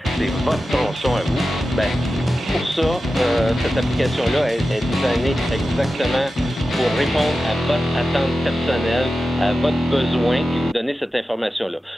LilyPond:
<<
  \new Staff \with { instrumentName = "Distorted electric guitar" } { \clef bass \time 4/4 \key e \minor \tempo 4 = 134 <e, b,>16 <e, b,>16 <e, b,>16 <e, b,>8 r16 <g, d>16 r8 <e, b,>16 r16 <e, b,>16 <fis, cis fis>8 <e, b,>16 <e, b,>16 | <e, b,>16 <e, b,>16 <e, b,>16 <e, b,>8 r16 <g, d>16 r8 <e, b,>16 r16 <e, b,>16 <fis, cis fis>8 <e, b,>16 <e, b,>16 | <e, b,>16 <e, b,>16 <e, b,>16 <e, b,>8 r16 <g, d>16 r8 <e, b,>16 r16 <e, b,>16 <fis, cis fis>8 <e, b,>16 <e, b,>16 | <e, b,>16 <e, b,>16 <e, b,>16 <e, b,>8 r16 <g, d>16 r8 <e, b,>16 r16 <e, b,>16 <a, e a>8 <e, b,>16 <a, e>16 |
<e, b, e>1~ | <e, b, e>1 | }
  \new Staff \with { instrumentName = "Distorted electric guitar" } { \clef bass \time 4/4 \key e \minor <e, b,>16 <e, b,>16 <e, b,>16 <e, b,>8 r16 <g, d>16 r8 <e, b,>16 r16 <e, b,>16 <fis, cis fis>8 <e, b,>16 <e, b,>16 | <e, b,>16 <e, b,>16 <e, b,>16 <e, b,>8 r16 <g, d>16 r8 <e, b,>16 r16 <e, b,>16 <fis, cis fis>8 <e, b,>16 <e, b,>16 | <e, b,>16 <e, b,>16 <e, b,>16 <e, b,>8 r16 <g, d>16 r8 <e, b,>16 r16 <e, b,>16 <fis, cis fis>8 <e, b,>16 <e, b,>16 | <e, b,>16 <e, b,>16 <e, b,>16 <e, b,>8 r16 <g, d>16 r8 <e, b,>16 r16 <e, b,>16 <a, e a>8 <e, b,>16 <a, e>16 |
<e, b, e>1~ | <e, b, e>1 | }
  \new Staff \with { instrumentName = "Fingered electric bass" } { \clef bass \time 4/4 \key e \minor e,,16 e,,16 e,,16 e,,8 r16 g,,16 r8 e,,16 r16 e,,16 fis,,8 e,,16 e,,16 | e,,16 e,,16 e,,16 e,,8 r16 g,,16 r8 e,,16 r16 e,,16 fis,,8 e,,16 e,,16 | e,,16 e,,16 e,,16 e,,8 r16 g,,16 r8 e,,16 r16 e,,16 fis,,8 e,,16 e,,16 | e,,16 e,,16 e,,16 e,,8 r16 g,,16 r8 e,,16 r16 e,,16 a,,8 e,,16 a,,16 |
e,,1~ | e,,1 | }
  \new DrumStaff \with { instrumentName = "Drums" } \drummode { \time 4/4 <cymc bd>16 bd16 <cymc bd>16 bd16 <cymc sn>8 <cymc bd>8 cymc16 bd16 cymc16 bd16 <cymc sn>8 <cymc bd>16 bd16 | <cymc bd>16 bd16 <cymc bd>16 bd16 <cymc sn>8 <cymc bd>8 cymc16 bd16 cymc16 bd16 <cymc sn>8 <cymc bd>16 bd16 | <cymc bd>16 bd16 <cymc bd>16 <bd sn>16 <cymc sn>8 <cymc bd>8 cymc16 bd16 cymc16 bd16 <cymc sn>8 <cymc bd>16 bd16 | <cymc bd>16 bd16 <cymc bd>16 bd16 <cymc sn>8 <cymc bd>8 cymc16 bd16 cymc16 bd16 <cymc sn>8 sn16 tomfh16 |
<cymc sn>4 r4 r4 r4 | r4 r4 r4 r4 | }
>>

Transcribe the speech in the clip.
c'est votre tronçon à vous. Ben, pour ça, euh, cette application-là est, est designée exactement pour répondre à votre attente personnelle, à votre besoin, puis vous donner cette information-là.